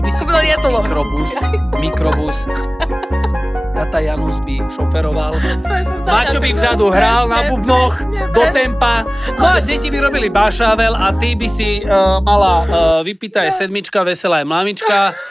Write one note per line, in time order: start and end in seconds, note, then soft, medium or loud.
0.00 0.20 C#2 loud
0.00 0.22 C#4 medium
0.00 0.23 F4 medium
0.00 0.13 C#5 medium
0.04 0.23 G#4 medium
0.04 0.15 A#5 medium
0.14 0.24 C#5 medium
0.14 0.24 G#5 medium
0.25 0.51 G#1 medium
0.35 0.56 C#4 medium
0.35 0.56 F4 medium
0.35 0.57 G#4 medium
0.35 0.55 D#5 medium
0.35 0.56 C6 loud
0.57 0.74 G#1 loud
0.57 0.64 D#5 medium
0.57 0.63 C6 loud
0.65 0.70 C6 medium
0.71 0.78 C6 medium
0.76 1.04 G#1 medium
0.76 0.83 C4 medium
0.76 0.84 D#4 medium
0.76 0.84 G#4 medium
0.76 0.86 C6 medium
0.87 1.07 C4 medium
0.87 1.07 D#4 medium
0.87 1.07 G#4 medium
0.87 0.93 C6 medium
0.95 1.01 C6 medium
1.02 1.08 C6 medium
1.10 1.27 G#1 medium
1.10 1.15 C6 medium
1.17 1.32 C4 medium
1.17 1.33 D#4 medium
1.17 1.33 F4 medium
1.17 1.23 C6 medium
1.24 1.32 C6 medium
1.40 1.63 D#2 loud
1.40 1.60 C4 medium
1.40 1.60 D#4 medium
1.40 1.60 G#4 medium
1.40 1.72 F#5 medium
1.40 1.75 D#6 loud
1.62 1.89 G#1 medium
1.72 1.92 C4 medium
1.72 1.92 D#4 medium
1.72 1.92 G#4 medium
1.72 1.84 D#5 medium
1.72 1.85 C6 loud
1.85 2.04 F#4 medium
1.85 2.07 D#5 medium
1.94 2.20 C#2 loud
2.04 2.26 C4 medium
2.04 2.26 D#4 medium
2.04 2.26 A#4 medium
2.04 2.25 C5 medium
2.04 2.27 G#5 medium
2.26 2.44 F#1 loud
2.26 2.47 C#5 medium
2.26 2.49 G#5 loud
2.46 2.74 F#1 medium
2.46 2.53 C#4 medium
2.46 2.54 F#4 medium
2.46 2.54 A#4 medium
2.46 2.87 C#5 medium
2.46 2.92 A#5 loud
2.57 2.76 C#4 medium
2.57 2.77 F#4 medium
2.57 2.77 A#4 medium
2.79 2.96 F#1 medium
2.89 3.02 C#4 medium
2.89 3.02 F#4 medium
2.89 3.03 A#4 medium
2.89 3.10 C5 medium
2.89 3.13 G#5 medium
3.10 3.33 C#2 loud
3.10 3.30 C#4 medium
3.10 3.30 F#4 medium
3.10 3.30 A#4 medium
3.10 3.31 C#5 medium
3.10 3.34 A#5 medium
3.32 3.58 F#1 loud
3.32 3.53 C5 medium
3.32 3.55 G#5 loud
3.42 3.62 C#4 medium
3.42 3.62 F#4 medium
3.42 3.62 A#4 medium
3.54 3.64 A#4 medium
3.54 3.64 F#5 medium
3.63 3.90 G1 medium
3.74 3.95 C#4 medium
3.74 3.96 F#4 medium
3.74 3.96 A#4 medium
3.74 5.20 C5 medium
3.74 5.20 G#5 medium
3.96 4.13 G#1 medium
4.16 4.43 G#1 medium
4.16 4.23 C4 medium
4.16 4.23 D#4 medium
4.16 4.24 G#4 medium
4.26 4.46 C4 medium
4.26 4.46 D#4 medium
4.26 4.47 G#4 loud
4.48 4.66 G#1 loud
4.59 4.72 C4 medium
4.59 4.72 D#4 medium
4.59 4.72 G#4 loud
4.79 5.02 D#2 loud
4.79 4.99 C4 medium
4.79 4.99 D#4 medium
4.79 4.99 G#4 medium
5.01 5.28 G#1 medium
5.12 5.31 C4 medium
5.12 5.31 D#4 medium
5.12 5.32 G#4 medium
5.33 5.60 C2 medium
5.43 5.65 C4 medium
5.43 5.65 D#4 medium
5.43 5.65 F#4 loud
5.65 5.92 C#2 medium
5.65 5.85 F5 loud
5.85 5.92 C#4 medium
5.85 5.93 F4 medium
5.85 5.93 G#4 medium
5.85 6.08 C#5 medium
5.95 6.23 G#1 medium
5.95 6.16 C#4 medium
5.95 6.16 F4 medium
5.95 6.16 G#4 medium
6.07 6.27 C5 medium
6.28 6.64 C#2 loud
6.28 6.54 C#4 medium
6.28 6.55 F4 medium
6.28 6.55 G#4 medium
6.28 6.51 A#4 medium
6.50 6.72 G#4 medium
6.70 6.81 C#2 medium
6.70 6.77 C#4 medium
6.70 6.78 F4 medium
6.70 6.91 F4 medium
6.70 6.78 G#4 medium
6.81 7.08 C#4 medium
6.81 7.08 F4 medium
6.81 7.08 G#4 medium
6.92 7.28 A1 medium
6.92 7.54 C#4 medium
7.24 7.35 C#4 medium
7.24 7.35 F4 medium
7.24 7.36 G#4 medium
7.35 7.62 G#1 medium
7.56 7.63 C#4 medium
7.56 7.63 D#4 medium
7.56 7.64 G#4 medium
7.67 7.94 D#2 medium
7.67 7.87 C#4 medium
7.67 7.87 D#4 medium
7.67 7.87 G#4 loud
7.99 8.35 G#1 loud
7.99 8.25 C#4 medium
7.99 8.26 D#4 medium
7.99 8.26 G#4 medium
8.21 8.27 C#5 medium
8.28 8.35 C#5 medium
8.36 8.42 C#5 medium
8.42 8.52 G#1 medium
8.42 8.48 C#4 medium
8.42 8.49 D#4 medium
8.42 8.49 G#4 medium
8.42 8.50 C#5 medium
8.51 8.78 C#4 medium
8.51 8.78 D#4 medium
8.51 8.79 G#4 medium
8.51 8.56 C#5 medium
8.58 8.64 C#5 medium
8.64 9.00 G#1 medium
8.64 8.72 C#5 medium
8.73 8.80 C#5 medium
8.81 8.87 C#5 medium
8.88 8.96 C#5 medium
8.95 9.06 C#4 medium
8.95 9.06 D#4 medium
8.95 9.07 G#4 medium
9.06 9.33 F#1 medium
9.06 9.16 C#5 loud
9.26 9.33 A#3 medium
9.26 9.34 C#4 medium
9.26 9.34 F#4 medium
9.26 9.68 C5 medium
9.37 9.65 C#2 medium
9.37 9.57 A#3 medium
9.37 9.58 C#4 medium
9.37 9.58 F#4 medium
9.69 10.06 F#1 loud
9.69 9.95 A#3 medium
9.69 9.96 C#4 medium
9.69 9.96 F#4 medium
9.69 9.81 A#4 medium
9.93 10.14 G#4 medium
10.12 10.22 F#1 medium
10.12 10.19 A#3 medium
10.12 10.19 C#4 medium
10.12 10.20 F#4 medium
10.12 10.35 F#4 medium
10.23 10.49 A#3 medium
10.23 10.49 C#4 medium
10.23 10.50 F#4 medium
10.35 10.70 F#1 medium
10.35 10.95 F4 medium
10.66 10.77 A#3 medium
10.66 10.77 C#4 medium
10.66 10.77 D#4 medium
10.77 11.04 G#1 medium
10.98 11.05 G#3 medium
10.98 11.05 C4 medium
10.98 11.05 D#4 medium
11.09 11.36 D#2 medium
11.09 11.29 G#3 medium
11.09 11.29 C4 medium
11.09 11.29 D#4 loud
11.41 11.77 G#1 loud
11.41 11.67 G#3 medium
11.41 11.67 C4 medium
11.41 11.67 F4 loud
11.63 12.44 G#4 medium
11.83 11.92 G#1 medium
11.83 11.90 G#3 medium
11.83 11.90 C4 medium
11.83 11.91 D#4 medium
11.94 12.20 G#3 medium
11.94 12.20 C4 medium
11.94 12.20 D#4 medium
12.05 12.41 C2 loud
12.37 12.48 G#3 medium
12.37 12.48 C4 medium
12.37 12.48 D#4 medium
12.47 12.74 C#2 medium
12.47 12.57 A#4 medium
12.69 12.75 G#3 medium
12.69 12.75 C#4 medium
12.69 12.76 F4 medium
12.69 12.92 G#4 medium
12.79 12.92 G#1 medium
12.79 12.92 G#3 medium
12.79 12.92 C#4 medium
12.79 12.92 F4 medium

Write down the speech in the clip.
by si kúpila kúpila mikrobus, mikrobus, Tata Janus by šoferoval, Maťo by vzadu hral na bubnoch presne, do presne. tempa, no a deti by robili bašável a ty by si uh, mala uh, vypýta je sedmička, veselá je mamička,